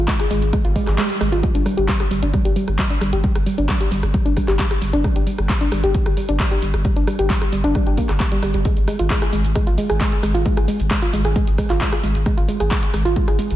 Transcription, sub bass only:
0.31 G#1
0.42 G#1
0.65 G#1
0.87 G#1
1.21 G#1
1.32 G#1
1.55 G1
1.77 G1
2.11 G1
2.23 G1
2.45 G1
2.68 G1
3.01 G1
3.13 G1
3.35 G1
3.58 G1
3.91 G1
4.03 G1
4.26 G1
4.48 G1
4.82 G1
4.93 G1
5.16 G1
5.38 G1
5.72 G1
5.84 G1
6.06 G1
6.29 G1
6.62 G1
6.74 G1
6.96 G1
7.19 G1
7.52 G1
7.64 G1
7.87 G1
8.09 G1
8.43 G1
8.54 G1
8.77 G#1
8.99 G#1
9.33 G#1
9.44 G#1
9.67 G#1
9.90 G#1
10.23 G#1
10.35 G#1
10.57 G#1
10.80 G#1
11.13 G#1
11.25 G#1
11.47 G#1
11.70 G#1
12.03 G#1
12.15 G#1
12.37 G#1
12.60 G#1
12.94 G#1
13.05 G#1
13.28 G#1
13.50 G#1

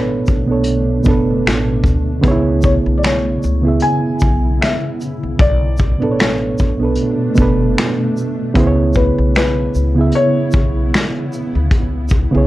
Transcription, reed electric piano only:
Already playing: B2 B3 D4 A4 C#5
0.46 B2 B3 D4
0.51 A4 C#5
1.03 B2 B3 D4
1.08 A4 B4
2.21 C#3 B3 D#4
2.26 G#4 C#5
2.31 E4
3.62 C#3 B3 E4
3.66 G#4 E5
5.99 B2 B3 D4
6.03 A4 B4
6.11 C#5
6.78 B2 B3 D4
6.83 A4 B4
7.35 B2 B3 D4
7.40 A4 B4
8.54 C#3 B3 E4
8.59 G#4 C5
8.67 C#5
9.94 C#3 B3 E4
9.99 G#4 E5
12.31 C#3 B3 E4
12.36 G#4 C#5

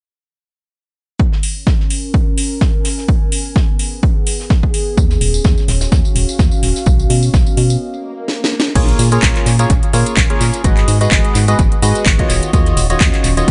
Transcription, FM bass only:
4.98 D#2
5.21 D#1
5.45 D#2
5.68 D#1
5.92 D#2
6.16 D#1
6.39 D#2
6.63 D#1
6.86 B1
7.10 B2
7.34 B1
7.57 B2
8.76 A#1
8.99 A#2
9.23 A#1
9.46 A#2
9.70 A#1
9.94 A#2
10.17 A#1
10.41 A#2
10.64 G#1
10.88 G#2
11.12 G#1
11.35 G#2
11.59 G#1
11.82 G#2
12.06 G#1
12.30 D#1
12.53 D#2
12.77 D#1
13.01 D#2
13.24 D#1

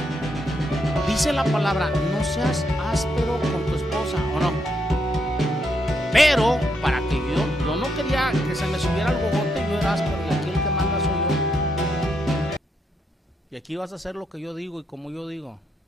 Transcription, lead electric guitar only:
0.70 E5
1.68 D5
2.19 D5
2.67 C#5
2.92 A4
3.41 A4
3.90 F#4
4.64 F#5
5.62 E5
6.59 D5
6.84 B4
7.34 B4
7.59 G4
7.82 F#4
8.56 B4
9.05 D5
9.55 E5
10.28 F#5
10.54 G5
12.51 E5

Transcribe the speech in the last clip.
dice la palabra, no seas áspero con tu esposa, ¿o no? Pero para que yo, yo no quería que se me subiera el gogote, yo era áspero y aquí el que manda soy yo. Y aquí vas a hacer lo que yo digo y como yo digo.